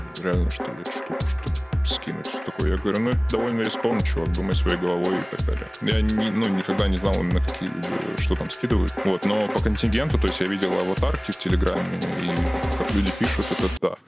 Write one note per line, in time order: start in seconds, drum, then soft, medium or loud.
0.08 ride soft
0.16 ride medium
0.16 cabasa medium
0.33 kick loud
0.33 ride medium
0.50 ride medium
0.50 cabasa medium
0.60 snare medium
0.67 ride medium
0.77 ride soft
0.85 snare soft
0.85 ride medium
0.85 cabasa medium
0.95 snare soft
1.02 ride medium
1.12 snare soft
1.20 kick medium
1.20 ride medium
1.20 cabasa medium
1.29 cabasa soft
1.38 ride medium
1.47 kick medium
1.47 cabasa soft
1.55 cabasa medium
1.73 kick loud
1.73 ride medium
1.90 snare soft
1.90 ride medium
1.90 cabasa medium
2.07 ride medium
2.24 snare soft
2.24 open hi-hat medium
2.24 cabasa medium
2.34 snare soft
2.42 ride medium
2.52 ride soft
2.59 kick medium
2.59 ride medium
2.59 cabasa medium
2.77 ride medium
2.86 ride soft
2.94 ride medium
2.94 cabasa medium
3.12 kick loud
3.12 ride medium
3.30 ride medium
3.30 cabasa soft
3.38 snare soft
3.47 ride medium
3.56 ride soft
3.64 snare soft
3.64 ride medium
3.64 cabasa medium
3.74 snare soft
3.83 ride medium
3.91 snare medium
4.00 kick loud
4.00 ride medium
4.00 cabasa medium
4.17 ride medium
4.26 kick medium
4.34 ride medium
4.34 cabasa medium
4.52 kick loud
4.52 ride medium
4.69 snare soft
4.69 ride medium
4.69 cabasa soft
4.87 ride medium
5.04 snare soft
5.04 open hi-hat medium
5.04 cabasa medium
5.13 snare soft
5.21 ride medium
5.31 ride soft
5.39 kick loud
5.39 ride medium
5.39 cabasa soft
5.57 ride medium
5.66 ride soft
5.74 ride medium
5.74 cabasa medium
5.91 kick loud
5.91 ride medium
6.09 ride medium
6.09 cabasa soft
6.18 snare soft
6.26 ride medium
6.35 ride soft
6.44 snare soft
6.44 ride medium
6.44 cabasa medium
6.54 snare soft
6.60 ride medium
6.70 snare medium
6.78 kick loud
6.78 ride medium
6.78 cabasa medium
6.96 ride medium
7.05 kick medium
7.05 cabasa soft
7.13 ride medium
7.13 cabasa medium
7.31 kick loud
7.31 ride medium
7.48 snare soft
7.48 ride medium
7.48 cabasa medium
7.66 ride medium
7.83 snare soft
7.83 open hi-hat medium
7.83 cabasa medium
7.92 snare soft
8.01 ride medium
8.10 ride soft
8.18 kick loud
8.18 ride medium
8.18 cabasa medium
8.36 ride medium
8.45 ride soft
8.53 ride medium
8.53 cabasa medium
8.70 kick loud
8.70 ride medium
8.87 ride medium
8.87 cabasa medium
8.97 snare medium
9.05 ride medium
9.15 ride soft
9.22 snare soft
9.22 ride medium
9.22 cabasa medium
9.32 snare soft
9.40 ride medium
9.49 snare soft
9.58 kick medium
9.58 ride medium
9.58 cabasa medium
9.75 ride medium
9.84 kick medium
9.93 ride medium
9.93 cabasa medium
10.10 kick loud
10.10 ride medium
10.27 snare soft
10.27 ride medium
10.27 cabasa medium
10.45 ride medium
10.62 snare soft
10.62 open hi-hat medium
10.62 cabasa medium
10.70 snare soft
10.80 ride medium
10.88 ride soft
10.96 kick medium
10.96 ride medium
10.96 cabasa medium
11.14 ride medium
11.23 ride soft
11.32 ride medium
11.32 cabasa medium
11.49 kick loud
11.49 ride medium
11.67 ride medium
11.67 cabasa medium
11.75 snare medium
11.85 ride medium
11.94 ride soft
12.02 snare soft
12.02 ride medium
12.02 cabasa medium
12.11 snare soft
12.19 ride medium
12.28 snare medium
12.36 kick medium
12.36 snare medium
12.36 ride medium
12.36 cabasa medium
12.45 snare loud
12.45 ride medium
12.45 cabasa soft
12.54 snare loud
12.54 ride medium
12.63 kick medium
12.63 snare loud
12.63 ride medium
12.63 cabasa soft
12.72 snare loud
12.72 ride medium
12.72 cabasa medium
12.81 snare medium
12.81 ride medium
12.84 snare medium
12.84 ride medium
12.89 kick medium
12.89 snare soft
12.89 closed hi-hat medium
12.89 ride medium
13.06 snare soft
13.06 closed hi-hat medium
13.06 ride medium
13.24 kick medium
13.24 snare medium
13.24 snare soft
13.24 closed hi-hat medium
13.24 ride medium
13.41 snare soft
13.41 closed hi-hat medium
13.41 open hi-hat medium
13.50 snare medium
13.59 kick medium
13.59 snare medium
13.59 closed hi-hat medium
13.59 ride medium
13.68 ride soft